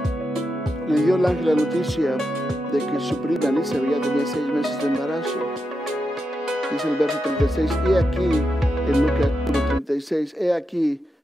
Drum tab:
HH |x-x-x-x-x-xxx-xx|x-x-x-x-x-xxx-xx|x-x-x-x-x-xxx-xx|--x---x---x---x-|
BD |o---o---o---o---|o---o---o---o---|o---o---o---o---|o---o---o---o---|